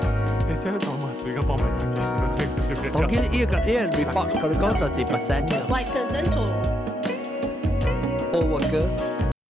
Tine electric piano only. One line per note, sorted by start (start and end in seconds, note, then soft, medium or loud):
0.02 0.10 A#3 medium
0.02 1.23 C#4 medium
0.02 1.24 D#4 medium
0.02 1.25 F#4 medium
0.06 1.26 B3 medium
0.06 1.25 A#4 medium
1.58 1.90 B3 medium
1.58 1.91 C#4 medium
1.58 1.91 D#4 medium
1.58 1.92 F#4 medium
1.58 1.92 A#4 medium
1.97 2.59 B3 medium
1.97 2.60 C#4 medium
1.97 2.60 D#4 medium
1.97 2.61 F#4 medium
2.01 2.38 A#4 medium
2.38 2.58 F#5 medium
2.59 2.75 D#5 medium
2.76 2.96 C#5 medium
2.98 3.17 B4 medium
3.14 3.92 G#3 medium
3.14 3.92 C#4 medium
3.14 3.92 E4 medium
3.14 3.93 F#4 medium
3.18 3.94 B4 medium
3.91 4.56 G3 medium
3.91 4.56 D4 medium
3.91 4.57 E4 medium
3.91 4.58 F#4 medium
3.95 4.01 A#4 medium
4.02 4.61 B4 medium
4.69 5.02 A#3 medium
4.69 5.02 C#4 medium
4.69 5.03 D#4 medium
4.69 5.03 F#4 medium
4.69 5.04 A#4 medium
5.08 5.71 A#3 medium
5.08 5.71 C#4 medium
5.08 5.72 D#4 medium
5.08 5.72 F#4 medium
5.12 5.73 A#4 medium
5.86 6.18 A#3 medium
5.86 6.18 C#4 medium
5.86 6.19 D#4 medium
5.86 6.19 F#4 medium
5.90 6.20 C#5 loud
6.24 7.46 B3 medium
6.24 7.47 C#4 medium
6.24 7.47 D#4 medium
6.24 7.48 F#4 medium
6.29 7.48 A#4 medium
7.80 8.13 B3 medium
7.80 8.14 C#4 medium
7.80 8.14 D#4 medium
7.80 8.15 F#4 medium
7.85 8.15 A#4 medium
8.19 8.82 B3 medium
8.19 8.83 C#4 medium
8.19 8.83 D#4 medium
8.19 8.84 F#4 medium
8.19 8.84 A#4 medium
8.97 9.29 B3 medium
8.97 9.30 C#4 medium
8.97 9.30 D#4 medium
8.97 9.31 F#4 medium
9.02 9.31 C#5 medium